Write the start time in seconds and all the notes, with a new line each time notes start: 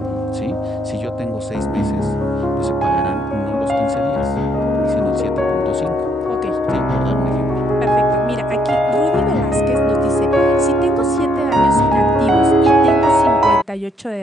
Already playing: G#1 D#2 D#3 C5
0.01 C4
0.51 D#4
1.04 C4
1.55 C#2
1.76 G#2
1.99 C#3
2.21 C#4
2.43 F4
2.64 C#4
2.81 C#5 G#5
3.08 C#4
3.31 C#5
3.53 C#4
3.70 C#5 F5
3.94 C#4
4.16 C#2
4.37 C#3
4.54 A#3 D#5
4.78 D#4
5.00 F#4
5.20 A#4
5.38 F#4 C#5
5.62 D#4
5.85 F#4
6.05 D#4
6.26 F#4
6.48 D#4
6.68 C2
6.89 C3
7.09 G#3
7.31 D#4
7.50 F#4
7.70 G#4
7.87 D#5 G#5
8.11 G#4
8.31 D#5
8.52 G#4
8.69 D#5 F5
8.93 G#4
9.14 C#2
9.34 G#2
9.52 G#3 D#5
9.74 C#4
9.94 F4
10.15 G#4
10.33 F4 C#5
10.59 C#4
10.78 F4
10.99 C#4
11.18 F4
11.37 C#4
11.52 A#5
11.56 C#2
11.76 G#2
11.91 G#3 G#5
12.15 C#4
12.29 E4 F#5
12.51 G#4
12.66 C#5 G#5
12.88 E5
13.03 C#5 A#5
13.27 E5
13.43 C#5 B5